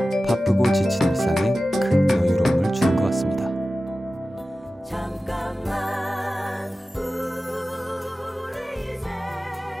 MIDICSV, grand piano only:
0, 0, Header, 1, 2, 480
1, 0, Start_track
1, 0, Tempo, 361228
1, 1823, Time_signature, 4, 2, 24, 8
1, 12133, End_track
2, 0, Start_track
2, 0, Title_t, "Grand piano"
2, 0, Program_c, 0, 0
2, 0, Note_on_c, 0, 55, 86
2, 0, Note_on_c, 0, 67, 92
2, 0, Note_on_c, 0, 79, 85
2, 300, Note_off_c, 0, 55, 0
2, 301, Note_off_c, 0, 67, 0
2, 305, Note_off_c, 0, 79, 0
2, 389, Note_on_c, 0, 70, 74
2, 390, Note_on_c, 0, 58, 72
2, 398, Note_on_c, 0, 72, 69
2, 780, Note_off_c, 0, 58, 0
2, 780, Note_off_c, 0, 70, 0
2, 785, Note_off_c, 0, 72, 0
2, 874, Note_on_c, 0, 55, 80
2, 874, Note_on_c, 0, 67, 91
2, 884, Note_on_c, 0, 79, 82
2, 1066, Note_off_c, 0, 55, 0
2, 1066, Note_off_c, 0, 67, 0
2, 1072, Note_off_c, 0, 79, 0
2, 1105, Note_on_c, 0, 58, 68
2, 1114, Note_on_c, 0, 72, 73
2, 1115, Note_on_c, 0, 70, 71
2, 1301, Note_off_c, 0, 58, 0
2, 1306, Note_off_c, 0, 70, 0
2, 1306, Note_off_c, 0, 72, 0
2, 1331, Note_on_c, 0, 58, 67
2, 1340, Note_on_c, 0, 70, 67
2, 1344, Note_on_c, 0, 72, 81
2, 1533, Note_off_c, 0, 58, 0
2, 1538, Note_off_c, 0, 70, 0
2, 1540, Note_off_c, 0, 72, 0
2, 1576, Note_on_c, 0, 67, 91
2, 1578, Note_on_c, 0, 55, 82
2, 1587, Note_on_c, 0, 79, 77
2, 1973, Note_off_c, 0, 67, 0
2, 1974, Note_off_c, 0, 55, 0
2, 1979, Note_off_c, 0, 79, 0
2, 2049, Note_on_c, 0, 58, 78
2, 2056, Note_on_c, 0, 70, 74
2, 2064, Note_on_c, 0, 72, 75
2, 2251, Note_off_c, 0, 58, 0
2, 2256, Note_off_c, 0, 70, 0
2, 2260, Note_off_c, 0, 72, 0
2, 2301, Note_on_c, 0, 55, 85
2, 2302, Note_on_c, 0, 67, 78
2, 2308, Note_on_c, 0, 79, 81
2, 2499, Note_off_c, 0, 55, 0
2, 2499, Note_off_c, 0, 67, 0
2, 2503, Note_off_c, 0, 79, 0
2, 2526, Note_on_c, 0, 58, 73
2, 2537, Note_on_c, 0, 70, 68
2, 2538, Note_on_c, 0, 72, 74
2, 2926, Note_off_c, 0, 58, 0
2, 2933, Note_off_c, 0, 70, 0
2, 2933, Note_off_c, 0, 72, 0
2, 3020, Note_on_c, 0, 58, 75
2, 3025, Note_on_c, 0, 72, 70
2, 3026, Note_on_c, 0, 70, 76
2, 3415, Note_off_c, 0, 58, 0
2, 3418, Note_off_c, 0, 70, 0
2, 3418, Note_off_c, 0, 72, 0
2, 3497, Note_on_c, 0, 55, 79
2, 3502, Note_on_c, 0, 67, 76
2, 3505, Note_on_c, 0, 79, 84
2, 3696, Note_off_c, 0, 55, 0
2, 3699, Note_off_c, 0, 67, 0
2, 3701, Note_off_c, 0, 79, 0
2, 3734, Note_on_c, 0, 48, 96
2, 3735, Note_on_c, 0, 55, 87
2, 3736, Note_on_c, 0, 58, 88
2, 3743, Note_on_c, 0, 60, 85
2, 3746, Note_on_c, 0, 62, 83
2, 3749, Note_on_c, 0, 64, 109
2, 9234, Note_off_c, 0, 48, 0
2, 9235, Note_off_c, 0, 55, 0
2, 9236, Note_off_c, 0, 58, 0
2, 9243, Note_off_c, 0, 60, 0
2, 9246, Note_off_c, 0, 62, 0
2, 9249, Note_off_c, 0, 64, 0
2, 12133, End_track
0, 0, End_of_file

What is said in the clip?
바쁘고 지친 일상에 큰 여유로움을 주는 것 같습니다. 잠깐만 우리 이제